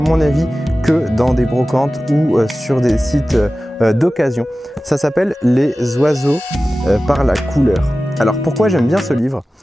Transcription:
Already playing: clean electric guitar B2 G#3 C#4 D#4, ambient pad D#6
0.02 tine electric piano E3 G#3
0.06 808-style bass C#2, clean electric guitar C#3, tine electric piano B3 E4, ambient pad B4 F#5, soft synth lead E5, kick, closed hi-hat
0.10 tine electric piano F#4
0.26 clean electric guitar B3
0.47 808-style bass C#3, clean electric guitar F#3
0.67 808-style bass G#2, clean electric guitar B3, kick
0.86 clean electric guitar F#3, soft synth lead E5, finger snap, closed hi-hat
1.07 808-style bass E2, clean electric guitar E4
1.28 808-style bass C#3, clean electric guitar B3, kick
1.48 clean electric guitar E4
1.68 clean electric guitar C#3, soft synth lead D#5, closed hi-hat
1.89 clean electric guitar B3
2.08 clean electric guitar F#3, closed hi-hat
2.29 clean electric guitar B3
2.49 clean electric guitar F#3, soft synth lead D#5, finger snap, closed hi-hat
2.69 clean electric guitar E4
2.89 808-style bass C#2, clean electric guitar B3, kick, closed hi-hat
3.10 clean electric guitar E4
3.30 soft synth lead C#5, kick, snare
3.92 soft synth lead A#4
4.12 soft synth lead B4
4.73 soft synth lead C#5
4.92 reverse cymbal
5.75 soft synth lead B4
6.15 soft synth lead F#5
6.51 clean electric guitar C#3, tine electric piano E3 G#3, ambient pad F#4 B5 D#6, synth bell G#5, kick, crash
6.55 808-style bass C#2, tine electric piano B3 E4, ambient pad E4, closed hi-hat
6.59 tine electric piano E4
6.65 tine electric piano F#4
6.80 synth bell B5
6.95 clean electric guitar F#3
7.06 synth bell C#6
7.15 808-style bass C#2, soft synth lead E5, kick, cross-stick
7.35 clean electric guitar B3, clap, closed hi-hat
7.70 soft synth lead E5
7.76 808-style bass C#3, clean electric guitar F#3, soft synth lead D#5, kick
8.17 clean electric guitar B3, closed hi-hat
8.56 808-style bass G#2, clean electric guitar F#3, closed hi-hat
8.79 cross-stick
8.98 clean electric guitar B3, soft synth lead C#5, clap, closed hi-hat

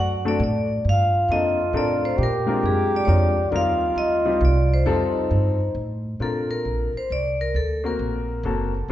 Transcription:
Already playing: upright bass F#2, trombone F#4, vibraphone F#5
0.25 upright piano A3 C4 D4 F#4 A4, vibraphone D5
0.40 upright bass A2, vibraphone D5
0.85 upright bass G2, trombone F4
0.89 vibraphone F5
1.29 upright bass F2, upright piano A#3 C4 D4 F4 A4, vibraphone D#5
1.73 upright bass A2, upright piano C4 D4 F4 A4 A#4, vibraphone D5
2.05 vibraphone C5
2.17 upright bass A#2, trombone G4
2.23 vibraphone A#4
2.46 upright piano G#3 C4 D4 F4 A#4
2.63 upright bass F#2, vibraphone G#4
2.96 vibraphone D5
3.05 upright bass F2, upright piano G#3 C4 D4 F4 A#4, vibraphone C#5 D5
3.52 upright bass D#2, upright piano G3 C4 D#4 F4 A#4, trombone F4
3.56 vibraphone F5
3.96 upright bass D2, vibraphone D#5
4.25 upright piano G3 C4 D#4 F4 G4
4.41 upright bass C2
4.45 vibraphone D5
4.74 vibraphone C5
4.86 upright bass F2, upright piano G3 C4 D#4 F4 A4, trombone D#4
5.31 upright bass G2
5.75 upright bass A2
6.20 upright bass A#2, upright piano C4 D4 F4 A#4, vibraphone A4
6.51 vibraphone A#4
6.65 upright bass A#1
6.94 vibraphone C5, muted upright bass stroke
7.10 upright bass C2, vibraphone D5
7.41 vibraphone A#4
7.54 upright bass D2, vibraphone A4
7.84 upright piano A#3 C4 F#4 A#4, vibraphone A#4
7.99 upright bass A#1
8.43 upright bass F#1, upright piano A#3 C4 F#4 A4

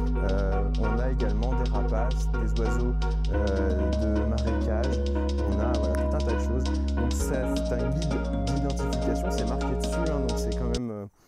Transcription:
Already playing: sub bass G#1, ambient pad B3 G#4 F#5 A#5
0.06 shaker
0.15 tine electric piano B3 F#4 A#4
0.29 closed hi-hat, shaker
0.38 shaker
0.52 tine electric piano B3 F#4 A#4, shaker
0.75 closed hi-hat, shaker
0.83 tine electric piano B3 F#4 A#4, shaker
0.97 shaker
1.20 tine electric piano B3 F#4 A#4, closed hi-hat, shaker
1.29 shaker
1.43 closed hi-hat, shaker
1.52 tine electric piano B3 F#4 A#4
1.66 closed hi-hat, shaker
1.74 tine electric piano B3 F#4 A#4, shaker
1.88 shaker
1.97 tine electric piano B3 F#4 A#4
2.11 closed hi-hat, shaker
2.20 shaker
2.34 tine electric piano B3 F#4 A#4, shaker
2.56 closed hi-hat, shaker
2.65 tine electric piano B3 F#4 A#4, shaker
2.79 shaker
3.02 tine electric piano B3 F#4 A#4, closed hi-hat, shaker
3.11 shaker
3.25 closed hi-hat, shaker
3.33 sub bass C#2, ambient pad C#4, tine electric piano D#4 F4 B4
3.47 closed hi-hat, shaker
3.56 tine electric piano D#4 F4 B4, ambient pad F4, shaker
3.70 kalimba D#5, shaker
3.79 tine electric piano D#4 F4 B4
3.93 kalimba D#5, closed hi-hat, shaker
4.02 shaker
4.13 tine electric piano D#4 F4 B4, ambient pad D#5, shaker
4.38 closed hi-hat, shaker
4.47 tine electric piano D#4 F4 B4, kalimba C#5, shaker
4.61 kalimba C#5, shaker
4.77 ambient pad B5
4.84 tine electric piano D#4 F4 B4, closed hi-hat, shaker
4.92 kalimba B4, shaker
5.06 closed hi-hat, shaker
5.15 tine electric piano D#4 F4 B4
5.29 closed hi-hat, shaker
5.38 tine electric piano D#4 F4 B4, shaker
5.52 kalimba D#5, shaker
5.61 tine electric piano D#4 F4 B4
5.75 kalimba D#5, closed hi-hat, shaker
5.83 kalimba D#5, shaker
5.97 tine electric piano D#4 F4 B4, shaker
6.20 closed hi-hat, shaker
6.29 tine electric piano D#4 F4 B4, shaker
6.43 shaker
6.65 tine electric piano D#4 F4 B4, closed hi-hat, shaker
6.74 shaker
6.88 closed hi-hat, shaker
6.97 tine electric piano D#4 F4 B4
7.11 closed hi-hat, shaker
7.20 sub bass A#1, tine electric piano C#4 G#4 A#4, shaker
7.34 kalimba D#5, shaker
7.43 tine electric piano C#4 G#4 A#4, ambient pad F5
7.56 ambient pad G#4, kalimba D#5, closed hi-hat, shaker
7.64 ambient pad A#5, shaker
7.79 tine electric piano C#4 G#4 A#4, shaker
8.02 closed hi-hat, shaker
8.11 tine electric piano C#4 G#4 A#4, kalimba C#5, shaker
8.25 kalimba C#5, shaker
8.33 kalimba C#5
8.47 tine electric piano C#4 G#4 A#4, closed hi-hat, shaker
8.56 shaker
8.70 closed hi-hat, shaker
8.79 tine electric piano C#4 G#4 A#4
8.93 kalimba D#5, closed hi-hat, shaker
9.02 tine electric piano C#4 G#4 A#4, shaker
9.15 shaker
9.24 tine electric piano C#4 G#4 A#4
9.38 kalimba C#5, closed hi-hat, shaker
9.47 shaker
9.61 tine electric piano C#4 G#4 A#4, closed hi-hat, shaker
9.84 kalimba D#5, closed hi-hat, shaker
9.92 tine electric piano C#4 G#4 A#4, kalimba D#5, shaker
10.06 closed hi-hat, shaker
10.29 tine electric piano C#4 G#4 A#4, closed hi-hat, shaker
10.38 shaker
10.52 closed hi-hat, shaker

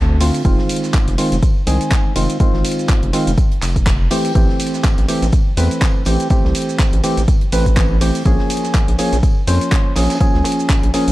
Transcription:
Already playing: analog synth bass D2, synth stab D3 A3 C4 A4
0.20 synth stab D3 A3 C4 F4, open hi-hat, ride, shaker
0.34 closed hi-hat, shaker
0.45 analog synth bass F1, synth stab D#3 G#3 C4 F4, kick, closed hi-hat, tambourine, shaker
0.59 snare
0.69 open hi-hat, ride, tambourine, shaker
0.76 closed hi-hat
0.83 snare, shaker
0.93 kick, snare, clap, closed hi-hat, tambourine, shaker
1.07 analog synth bass F1, snare, closed hi-hat
1.18 synth stab D#3 G#3 C4 F4, open hi-hat, ride, tambourine, shaker
1.32 analog synth bass F1, snare, closed hi-hat, shaker
1.43 kick, closed hi-hat, tambourine, shaker
1.67 analog synth bass C2, synth stab D#3 G#3 C4 G#4, open hi-hat, ride, tambourine, shaker
1.81 closed hi-hat, shaker
1.91 kick, snare, clap, closed hi-hat, tambourine, shaker
2.16 analog synth bass F1, synth stab D#3 G#3 C4 F4, open hi-hat, ride, tambourine, shaker
2.30 closed hi-hat, shaker
2.40 synth stab D#3 G#3 C4 F4, kick, closed hi-hat, tambourine, shaker
2.54 analog synth bass G#1, snare
2.65 snare, open hi-hat, ride, tambourine, shaker
2.72 closed hi-hat
2.79 shaker
2.88 kick, snare, clap, closed hi-hat, tambourine, shaker
3.03 analog synth bass F1, closed hi-hat
3.13 synth stab D#3 G#3 C4 F4, snare, open hi-hat, ride, tambourine, shaker
3.27 analog synth bass F1, closed hi-hat, shaker
3.38 kick, closed hi-hat, tambourine, shaker
3.52 closed hi-hat
3.62 analog synth bass F1, clap, open hi-hat, ride, tambourine, shaker
3.76 kick, closed hi-hat, shaker
3.86 kick, snare, clap, closed hi-hat, tambourine, shaker
4.11 synth stab E3 A3 C4 G4, open hi-hat, ride, shaker
4.25 closed hi-hat, shaker
4.35 analog synth bass A1, synth stab E3 A3 C4 G4, kick, closed hi-hat, tambourine, shaker
4.49 snare
4.60 open hi-hat, ride, tambourine, shaker
4.67 closed hi-hat
4.74 snare, shaker
4.84 kick, snare, clap, closed hi-hat, tambourine, shaker
4.97 analog synth bass A1, snare, closed hi-hat
5.08 synth stab E3 A3 C4 G4, open hi-hat, ride, tambourine, shaker
5.22 analog synth bass A1, snare, closed hi-hat, shaker
5.32 kick, closed hi-hat, tambourine, shaker
5.57 analog synth bass E2, synth stab E3 A3 C4 B4, open hi-hat, ride, tambourine, shaker
5.71 closed hi-hat, shaker
5.82 kick, snare, clap, closed hi-hat, tambourine, shaker
6.05 analog synth bass A1, synth stab E3 A3 C4 G4, open hi-hat, ride, tambourine, shaker
6.20 closed hi-hat, shaker
6.30 synth stab E3 A3 C4 G4, kick, closed hi-hat, tambourine, shaker
6.44 analog synth bass C2, snare
6.55 snare, open hi-hat, ride, tambourine, shaker
6.62 closed hi-hat
6.69 shaker
6.79 kick, snare, clap, closed hi-hat, tambourine, shaker
6.93 analog synth bass A1, closed hi-hat
7.03 synth stab E3 A3 C4 G4, snare, open hi-hat, ride, tambourine, shaker
7.17 analog synth bass A1, closed hi-hat, shaker
7.28 kick, closed hi-hat, tambourine, shaker
7.41 closed hi-hat
7.52 analog synth bass A1, synth stab E3 A3 C4 B4, open hi-hat, ride, tambourine, shaker
7.66 kick, closed hi-hat, shaker
7.77 kick, snare, clap, closed hi-hat, tambourine, shaker
8.01 synth stab E3 A3 C4 G4, open hi-hat, ride, shaker
8.15 closed hi-hat, shaker
8.25 analog synth bass A#1, synth stab F3 A#3 C#4 G#4, kick, closed hi-hat, tambourine, shaker
8.39 snare
8.50 open hi-hat, ride, tambourine, shaker
8.57 closed hi-hat
8.64 snare, shaker
8.74 kick, snare, clap, closed hi-hat, tambourine, shaker
8.88 analog synth bass A#1, snare, closed hi-hat
8.98 synth stab F3 A#3 C#4 G#4, open hi-hat, ride, tambourine, shaker
9.12 analog synth bass A#1, snare, closed hi-hat, shaker
9.23 kick, closed hi-hat, tambourine, shaker
9.47 analog synth bass F2, synth stab F3 A#3 C#4 C5, open hi-hat, ride, tambourine, shaker
9.61 closed hi-hat, shaker
9.72 kick, snare, clap, closed hi-hat, tambourine, shaker
9.96 analog synth bass A#1, synth stab F3 A#3 C#4 G#4, snare, open hi-hat, ride, tambourine, shaker
10.02 snare, tambourine
10.10 snare, closed hi-hat, tambourine, shaker
10.15 snare, tambourine
10.20 synth stab F3 A#3 C#4 G#4, kick, closed hi-hat, tambourine, shaker
10.34 analog synth bass C#2, snare
10.44 snare, open hi-hat, ride, tambourine, shaker
10.52 closed hi-hat
10.60 shaker
10.69 kick, snare, clap, closed hi-hat, tambourine, shaker
10.83 analog synth bass A#1, closed hi-hat
10.94 synth stab F3 A#3 C#4 G#4, snare, open hi-hat, ride, tambourine, shaker
11.08 analog synth bass A#1, closed hi-hat, shaker

